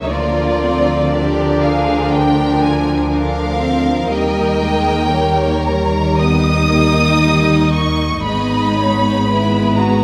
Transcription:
Already playing: C#2 C#3 F#3 D#4 E5
0.11 D2 D3 F3 A#3 F4 A#4 D5
0.62 C4
1.12 D4 G4 A#4
1.62 G#4 F5
2.12 A#4 G5
2.62 G#5
3.11 D4 A#4 F5
3.61 C4
4.11 D#2 D#3 G3 A#3 D#5 G5
4.61 G#3
5.12 G3 A#3 C#5
5.65 G3 A#5
6.20 B3 D#4 D#5 D#6
6.73 A#3
7.24 G3 A#3
7.74 A#3 C#6
8.25 G#1 G#2 G#3 B3 D#4 D#5 B5
8.77 C#5
9.28 E4 B4
9.78 F#4 A#5

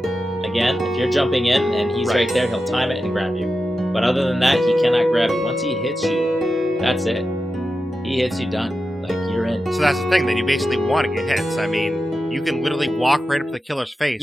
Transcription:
0.04 F#2 A#4
0.44 A#3
0.61 F#4
0.79 A#3 F#4
1.55 A#3 G#4
1.93 F#4
2.10 A#4
2.28 F#2 B4
2.68 D#4
3.03 F#3
3.41 D#4
3.78 F#3
4.16 D#4
4.52 E3 B4
5.28 E4 C#5
6.03 E4 B4
6.41 F#4
6.79 F#2 C#4
7.16 C#4
7.54 B3
7.93 C#4
8.31 F#2 C#4
8.70 G#4
9.09 F#2 A#4
9.66 F#4
9.85 A#3 F#4
10.24 C#4
10.60 A#3 G#4
11.17 A#4
11.36 E3 B4
11.75 G#4
12.12 E4
12.51 G#4
12.87 E4

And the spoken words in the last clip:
Again, if you're jumping in and he's right. right there, he'll time it and grab you. But other than that, he cannot grab you. Once he hits you, that's it. He hits you, done. Like you're in. So that's the thing. Then you basically want to get hits. I mean, you can literally walk right up to the killer's face.